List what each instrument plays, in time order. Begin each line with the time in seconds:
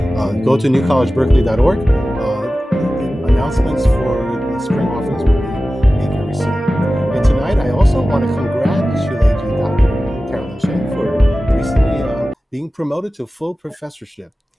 Already playing: tuba F2, clean electric guitar C4
0.17 clean electric guitar C4, snare, ride
0.31 tuba A2
0.46 clean electric guitar E4, ride
0.74 tuba F2, clean electric guitar C4, snare, ride
1.02 clean electric guitar D4, ride
1.16 tuba E2
1.30 clean electric guitar E4, kick, ride
1.58 tuba E2, clean electric guitar G4, kick, ride
1.87 tuba C2, clean electric guitar G4, analog synth lead A#4, kick, ride
2.15 clean electric guitar F4, analog synth lead C5, ride
2.42 clean electric guitar E4, analog synth lead D5, ride
2.71 tuba C2, clean electric guitar D4, analog synth lead C5, snare, ride
3.00 clean electric guitar E4, ride
3.16 tuba E2
3.28 clean electric guitar E4, analog synth lead A#4, kick, ride
3.56 tuba C2, clean electric guitar C4, kick, ride
3.70 analog synth lead C5
3.84 tuba C2, clean electric guitar G4, analog synth lead C5, kick, ride
4.13 clean electric guitar C4, analog synth lead A#4, ride
4.29 tuba C2
4.42 clean electric guitar C4, ride
4.70 tuba C2, clean electric guitar A#3, analog synth lead A4, snare, ride
4.98 clean electric guitar D4, ride
5.13 tuba E2, analog synth lead G4
5.26 clean electric guitar E4, analog synth lead G4, kick, ride
5.54 tuba C2, clean electric guitar E4, snare, ride
5.83 tuba G1, clean electric guitar G4, kick, ride
6.12 clean electric guitar F4, ride
6.26 tuba G1
6.40 clean electric guitar E4, analog synth lead A#4, ride
6.68 tuba G1, clean electric guitar D4, snare, ride
6.81 analog synth lead C5
6.96 clean electric guitar E4, ride
7.10 tuba A#1, analog synth lead D5
7.24 clean electric guitar E4, analog synth lead C5, kick, ride
7.38 analog synth lead A#4
7.52 tuba G1, clean electric guitar D4, kick, ride
7.81 tuba G1, clean electric guitar F4, kick, ride
8.08 clean electric guitar A#3, analog synth lead A#4, snare, ride
8.24 tuba G1
8.36 clean electric guitar C4, analog synth lead D5, ride
8.64 tuba G1, clean electric guitar A#3, snare, ride
8.81 analog synth lead E5
8.92 clean electric guitar D4, ride
9.07 analog synth lead D5
9.21 clean electric guitar F4, kick, ride
9.35 analog synth lead C5
9.49 tuba G1, clean electric guitar F4, ride
9.64 analog synth lead A#4
9.78 tuba C2, clean electric guitar G4, kick, ride
10.07 clean electric guitar F4, ride
10.21 tuba C2
10.36 clean electric guitar E4, snare, ride
10.64 tuba C2, clean electric guitar D4, snare, ride
10.91 clean electric guitar E4, analog synth lead C5, ride
11.06 tuba E2, analog synth lead D5
11.19 clean electric guitar E4, kick, ride
11.33 analog synth lead E5
11.48 tuba C2, clean electric guitar C4, kick, ride
11.61 analog synth lead F5
11.76 tuba C2, clean electric guitar G4, analog synth lead E5, kick, ride
12.04 clean electric guitar C4, analog synth lead D5, ride
12.18 tuba C2